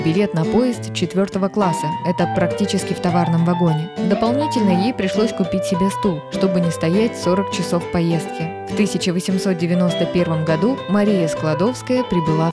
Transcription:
Already playing: A2 A4
0.00 D4 F#4
0.14 D3
0.43 D3 A3 D4 F#4
0.59 D4 F#4
0.73 A2
1.03 D3
1.32 C3
1.61 E3 G3 C4 E4 A#5
1.76 C4 E4
1.92 B2
2.20 A2 G5
2.35 D5
2.50 G2 A#4
2.64 G4
2.78 D3 G3 B3 G4
2.93 B3 G4
3.09 B2 G5
3.25 A5
3.38 C3
3.53 A5
3.67 D3 F#5
3.96 D3 A3 D4 F#4
4.10 D4 F#4 F5
4.26 A2 D5
4.41 A#5
4.55 D3 A3 D4 F#4
4.70 D4 F#4 G5
4.86 G2
5.01 D5
5.14 D3 G3 B3 G4 E5
5.29 B3 G4
5.44 A2 D5
5.74 B2 B4
5.90 B4
6.04 C3 C5
6.32 E3 G3 C4 E4 D5
6.47 C4 E4
6.63 G2 C5
6.93 E3 G3 C4 E4 A4
7.07 C4 E4
7.22 G2 B4
7.51 D3 G3 B3 G4
7.66 B3 G4
7.81 D3 A4
8.10 D3 G3 B3 G4
8.25 B3 G4
8.40 G2
8.70 D3 G3 B3 G4
8.84 B3 G4
8.99 D3
9.29 D3 G3 B3 G4
9.44 B3 G4
9.59 C3
9.75 D5
9.88 E3 G3 C4 E4 E5
10.02 C4 E4 D5
10.18 G2 C5
10.34 C5
10.46 E3 G3 C4 E4 B4
10.77 C3 C5
11.06 E3 G3 C4 E4 D5
11.22 C4 E4
11.36 B2 C5
11.52 B4
11.66 A2 A4
11.96 G2 B4
12.04 A4
12.12 B4
12.25 D3 G3 B3 G4
12.39 B3 G4

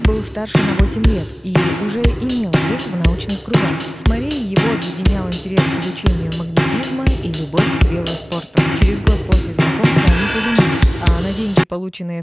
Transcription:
0.04 kick, open hi-hat
0.54 snare, open hi-hat
0.79 kick
1.04 kick, open hi-hat
1.54 snare, open hi-hat
2.04 kick, closed hi-hat
2.29 closed hi-hat
2.53 snare, closed hi-hat
2.79 closed hi-hat
3.04 kick, closed hi-hat
3.29 closed hi-hat
3.53 snare, closed hi-hat
3.80 closed hi-hat
4.05 kick, closed hi-hat
4.31 closed hi-hat
4.56 snare, closed hi-hat
4.81 closed hi-hat
5.05 kick, closed hi-hat
5.32 closed hi-hat
5.57 snare, closed hi-hat
5.82 closed hi-hat
6.06 kick, closed hi-hat
6.32 closed hi-hat
6.56 snare, closed hi-hat
6.83 closed hi-hat
7.07 kick, closed hi-hat
7.34 closed hi-hat
7.57 snare, closed hi-hat
7.81 kick, closed hi-hat
8.06 closed hi-hat
8.32 closed hi-hat
8.57 snare, closed hi-hat
8.82 kick, closed hi-hat
9.07 kick, closed hi-hat
9.32 kick, closed hi-hat
9.59 snare
9.84 snare
9.96 snare
10.06 kick, crash, tambourine
10.55 snare, open hi-hat, tambourine
10.82 kick, tambourine
11.06 kick, open hi-hat, tambourine
11.56 snare, open hi-hat, tambourine

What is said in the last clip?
был старше на 8 лет и уже имел вес в научных кругах. С Марией его объединял интерес к изучению магнетизма и любовь к велоспорту. Через год после знакомства они поженились, а на деньги, полученные